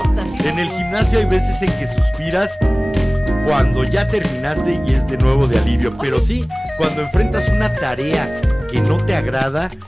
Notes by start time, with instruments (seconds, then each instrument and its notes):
Already playing: flute A#5
0.03 upright piano F3 G#3 C4 D#4, kick, shaker
0.25 snare
0.32 flute G5
0.37 flute G#5, snare, closed hi-hat
0.70 flute F5, closed hi-hat, shaker
1.00 upright bass F#1, upright piano F#3 A#3 C#4 F4, flute F#5, kick, closed hi-hat
1.34 closed hi-hat, shaker
1.66 upright bass A#1, flute D#5, snare, closed hi-hat
1.98 kick, shaker
2.30 closed hi-hat
2.61 upright bass F#1, upright piano A3 C#4 D#4 G4, kick, shaker
2.94 upright bass F1, snare, closed hi-hat
3.26 upright bass A1, upright piano G#3 C4 D#4 F4, closed hi-hat, shaker
3.57 upright bass A#1, upright piano G#3 C4 D#4 F4, kick, closed hi-hat
3.92 closed hi-hat, shaker
4.23 snare, closed hi-hat
4.43 muted upright bass stroke
4.55 upright bass D#2, upright piano G#3 C4 D4 F4, shaker
4.62 upright piano D#4
4.88 kick, closed hi-hat
5.20 upright bass C2, kick, shaker
5.41 snare
5.52 upright bass C#2, upright piano G#3 B3 D#4 F4, snare, closed hi-hat
5.86 shaker
6.18 upright bass D#2, kick, closed hi-hat
6.50 flute F#5, shaker
6.69 flute D#5
6.82 flute F5, snare, closed hi-hat
7.13 upright bass C#2, upright piano A#3 C#4 F4 F#4, flute F#5, kick, shaker
7.32 flute D#5
7.47 upright bass A#1, kick, closed hi-hat
7.77 flute C5, shaker
7.97 flute C#5
8.09 upright piano A#3 C#4 F4 G#4, flute D#5, closed hi-hat
8.13 snare
8.43 upright bass F#1, flute C5, kick, closed hi-hat, shaker
8.62 flute A#4
8.74 upright bass G#1, upright piano C4 D#4 F#4 A#4, flute C5, closed hi-hat
9.08 shaker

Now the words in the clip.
gusta, sí nos en el gusta. gimnasio hay veces en que suspiras cuando ya terminaste y es de nuevo de alivio. Pero sí, cuando enfrentas una tarea que no te agrada,